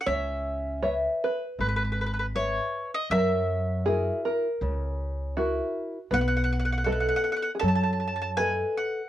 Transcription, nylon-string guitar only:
X:1
M:4/4
L:1/8
Q:"Swing" 1/4=79
K:C#m
V:1 name="Nylon-string guitar"
C2 [Bce]2 G,2 [Bce]2 | F,2 [EF^A]2 C,2 [EFA]2 | B,2 [ABd]2 F,2 [ABd]2 |]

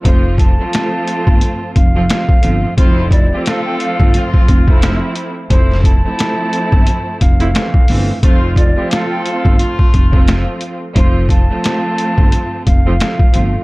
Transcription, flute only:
X:1
M:4/4
L:1/16
Q:"Swing 16ths" 1/4=88
K:F
V:1 name="Flute"
c2 a8 f6 | c2 d2 f g f3 z6 z | c2 a8 f6 | c2 d2 f g f3 z6 z |
c2 a8 f6 |]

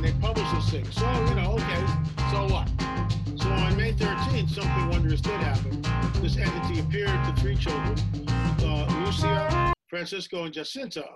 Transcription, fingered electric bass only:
X:1
M:4/4
L:1/16
Q:"Swing 16ths" 1/4=99
K:Fdor
V:1 name="Fingered electric bass" clef=bass
F,,,2 z A,,,2 z B,,,2 C,,2 z F,,,2 z C,,2 | F,,,2 z A,,,2 z B,,,2 C,,2 z F,,,2 z C,,2 | F,,,2 z A,,,2 z B,,,2 C,,2 z F,,,2 z C,,2 | F,,,2 z A,,,2 z B,,,2 C,,2 z F,,,2 z C,,2 |]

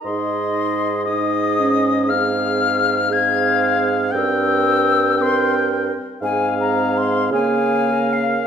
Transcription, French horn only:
X:1
M:6/8
L:1/16
Q:3/8=58
K:Ab
V:1 name="French horn"
E6 E3 D3 | [K:Fm] C6 C6 | C6 C4 z2 | C6 B,6 |]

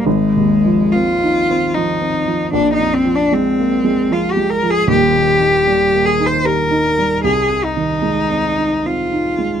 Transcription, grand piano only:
X:1
M:3/4
L:1/8
Q:1/4=75
K:Eb
V:1 name="Grand piano" clef=bass
(3A,,, E,, F, (3C E C (3F, C F, | (3B,,, F,, F, (3A, B, A, (3F, A, F, | (3[E,,,E,,] B,, E, (3G, B, E (3G E G, | (3C,, C, E, (3A, C E (3C E A, |]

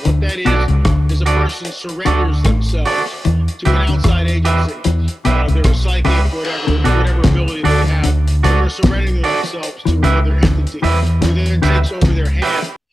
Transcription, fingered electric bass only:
X:1
M:4/4
L:1/16
Q:"Swing 16ths" 1/4=75
K:D
V:1 name="Fingered electric bass" clef=bass
D,, z B,,, C,, D,,3 z3 D,,2 A,,,2 z2 | E,, z C,, D,, E,,3 z E,, z B,,, C,, B,,,2 C,, z | z D,, B,,,2 C,, z D,,2 D,,2 C,, z B,,,2 z2 | z E,, C,,2 D,, z E,,2 E,,2 D,, z C,,2 z2 |]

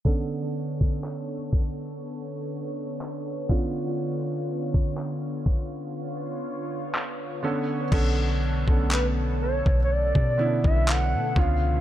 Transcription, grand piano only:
X:1
M:4/4
L:1/16
Q:"Swing 16ths" 1/4=61
K:C#phr
V:1 name="Grand piano"
[D,B,CA]4- [D,B,CA] z8 z [D,B,C^E]2- | [D,B,C^E]4 z8 z2 [D,B,CA]2 | [D,B,CA]2 z [D,B,CA]4 z3 [D,B,CE]4 [D,B,C^E]2 |]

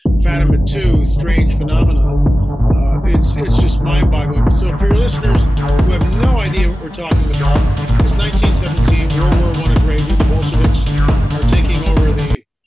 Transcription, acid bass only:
X:1
M:4/4
L:1/16
Q:1/4=136
K:Gm
V:1 name="Acid bass" clef=bass
G,, z D,2 B,, G,, D, B,, z2 D, G, B,, G,, D, B,, | G,, z D,2 B,, G,, D, B,, z2 D, G, B,, G,, D, B,, | G,, z D,2 B,, G,, D, B,, z2 D, G, B,, G,, D, B,, | G,, z D,2 B,, G,, D, B,, z2 D, G, z4 |
G,, z D,2 B,, G,, D, B,, z2 D, G, B,, G,, D, B,, | G,, z D,2 B,, G,, D, B,, z2 D, G, B,, G,, D, B,, | G,, z D,2 B,, G,, D, B,, z2 D, G, B,, G,, D, B,, |]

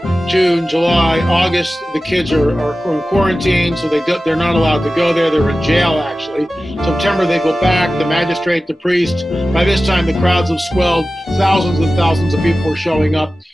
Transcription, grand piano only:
X:1
M:4/4
L:1/16
Q:1/4=107
K:Dm
V:1 name="Grand piano" clef=bass
[F,,C,F,G,F]2 z4 [C,,C,F,G,F]2 [F,,C,F,G,F]2 z4 z/2 G,,,/2 ^G,,,/2 A,,,/2 | [B,,,B,,C,F,B,D]2 z4 [F,,,F,,C,F,B,D]2 [B,,,B,,C,F,B,D]2 z4 z/2 ^F,,,/2 G,,,/2 ^G,,,/2 | [A,,,A,,^C,G,A,E]2 z4 [E,,,E,,C,G,A,E]2 [A,,,A,,C,G,A,E]2 z4 z/2 =B,,,/2 =C,,/2 ^C,,/2 | [D,,D,F,A,F]2 z4 [A,,,A,,D,F,A,F]2 [D,,D,F,A,F]2 z6 |
[K:F] [F,,F,A,CA]2 [C,,C,F,A,CA]6 [F,,F,A,CA]2 z2 [C,,C,F,A,CA]2 z2 | [^F,,^F,A,DA]2 [F,,F,A,DA]6 [F,,F,A,DA]2 z2 [F,,F,A,DA]2 z2 |]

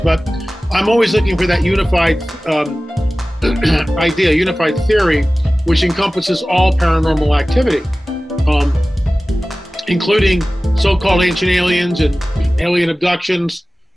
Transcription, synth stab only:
X:1
M:4/4
L:1/16
Q:"Swing 16ths" 1/4=133
K:F
V:1 name="Synth stab"
[_A,CGc]2 [A,CGB] z4 [A,CGB] z [A,CGB] [A,CGB] z3 [B,D=Ac]2- | [B,DAc]2 [B,DAc] z4 [B,DAc]3 [B,DAc] z3 [B,DAd]2- | [B,DAd]2 [B,DAc] z4 [B,DAc] z [B,DAc] z3 [B,DAc] z2 | z2 [CE=Bd] z4 [CEBd]3 [CEBd] z3 [CEBe]2- |
[CE=Be]2 [CEBd] z4 [CEBd] z [CEBd] z3 [CEBd] z2 | z2 [F,A,EG] z4 [F,A,EG]3 [F,A,EG] z3 [F,A,EA]2- | [F,A,EA]2 [F,A,EG] z4 [F,A,EG] z [F,A,EG] z3 [F,A,EG] z2 |]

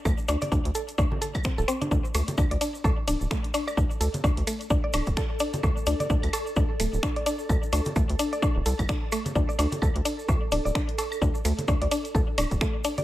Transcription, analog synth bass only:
X:1
M:4/4
L:1/16
Q:"Swing 16ths" 1/4=129
K:C
V:1 name="Analog synth bass" clef=bass
D,, z D,, z D,, D,, z2 D,, z4 D,,, z2 | D,, z D,, z D,, D,, z2 D,, z D,,, D,,, z4 | D,, z D,, z D,, D,, z2 D,, z D,,, D,,, z4 | D,, z D,, z D,, D,, z2 D,, z D,,, D,,, z4 |
D,, z D,, z D,, D,, z3 D,,, C,, C,, z4 | D,, z D,, z D,, D,, z2 D,, z D,,, D,,, z4 | D,, z D,, z D,, D,, z2 D,, z D,,, D,,, z4 |]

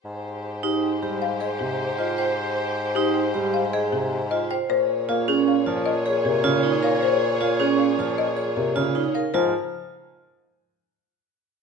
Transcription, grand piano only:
X:1
M:6/4
L:1/8
Q:1/4=155
K:Ab
V:1 name="Grand piano" clef=bass
z4 z G, z2 C, z3 | z4 z G, z2 C, z3 | z2 B, z2 F, z2 C, D, z2 | z2 B, z2 F, z2 C, D, z2 |
F, z8 z3 |]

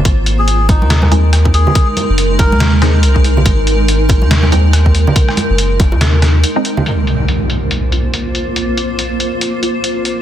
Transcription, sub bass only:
X:1
M:4/4
L:1/16
Q:"Swing 16ths" 1/4=141
K:Abmix
V:1 name="Sub bass" clef=bass
A,,,6- A,,, E,,8 z | z3 G,,,4 E,,4- E,, C,,4 | A,,,6- A,,, E,,8 z | z3 G,,,4 E,,4- E,, z4 |
z16 | z16 |]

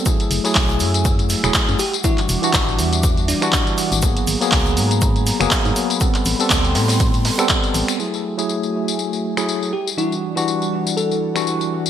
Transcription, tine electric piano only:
X:1
M:4/4
L:1/16
Q:"Swing 16ths" 1/4=121
K:E
V:1 name="Tine electric piano"
[F,A,EG]3 [F,A,EG]8 [F,A,EG]3 z2 | [E,=G,=DF]3 [E,G,DF]8 [E,G,DF]4- [E,G,DF] | [F,^A,B,G]3 [F,A,B,G]8 [F,A,B,G]4- [F,A,B,G] | [=G,B,=CA]3 [G,B,CA]8 [G,B,CA]4- [G,B,CA] |
[F,A,EG]3 [F,A,EG]8 [F,A,EG]3 z2 | [E,=G,=DF]3 [E,G,DF]8 [E,G,DF]4- [E,G,DF] |]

